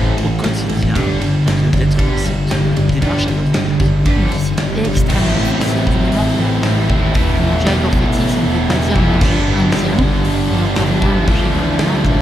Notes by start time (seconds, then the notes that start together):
Already playing: A1 A2 E3 A3 C4
0.17 A1 A2 E3 A3, ride
0.43 A1 A2 E3 A3, snare, ride
0.69 A1 A2 E3 A3, ride
0.82 kick
0.94 G1 G2 D3 G3 B3 D4, kick, ride
1.20 G1 G2 D3 G3 D4, ride
1.46 G1 G2 D3 G3 D4, snare, ride
1.73 G1 G2 D3 G3 D4, kick, ride
1.97 G1 G2 D3 G3 B3 D4, kick, ride
2.24 G1 G2 D3 G3 D4, ride
2.50 G1 G2 D3 G3 D4, snare, ride
2.77 G1 G2 D3 G3 D4, ride
2.89 kick
3.01 G1 G2 D3 G3 B3 D4, kick, ride
3.28 G1 G2 D3 G3 D4, ride
3.54 G1 G2 D3 G3 D4, snare, ride
3.80 G1 G2 D3 G3 D4, kick, ride
4.05 G1 G2 D3 G3 B3 D4, kick, ride
4.32 G1 G2 D3 G3 D4, ride
4.58 G1 G2 D3 G3 D4, snare, ride
4.84 G1 G2 D3 G3 D4, ride
4.97 kick
5.10 A1 A2 E3 A3 C4 E4, kick, crash
5.35 A1 A3 C4 E4
5.61 A1 A2 E3 A3 C4 E4, snare, open hi-hat
5.87 A1 C4 E4, kick
5.91 A3
6.12 A1, open hi-hat
6.38 A1 A3 C4 E4
6.63 A1 E3 A3 C4, snare, open hi-hat
6.68 E4
6.89 D#2 A2 E3 A3 C4 E4, kick
7.14 E1 E3 A3 B3 E4, kick, open hi-hat
7.40 E1 A3 B3 E4
7.66 E1 E3 A3 B3 E4, snare, open hi-hat
7.92 B1 A3 B3 E4, kick
8.18 B1, open hi-hat
8.43 E1 A3 B3 E4
8.70 E1 E3 A3 B3 E4, snare, open hi-hat
8.96 F1 E3 A3 B3 E4, kick
9.20 G1 G2 D3 G3 B3 D4, kick, crash
9.48 G1 G3 B3 D4
9.72 G1 G2 D3 G3 B3, snare, open hi-hat
9.76 D4
9.99 G1 G3 B3 D4, kick
10.25 G1, open hi-hat
10.49 G1 G3 B3 D4
10.76 G1 D3 G3 B3 D4, snare, open hi-hat
11.02 G2 D3 G3 B3 D4, kick
11.27 D2 D3 F3 A3 D4, kick, open hi-hat
11.53 D2 F3 A3 D4
11.78 D2 D3 F3 A3 D4, snare, open hi-hat
12.04 A1 F3 A3 D4, kick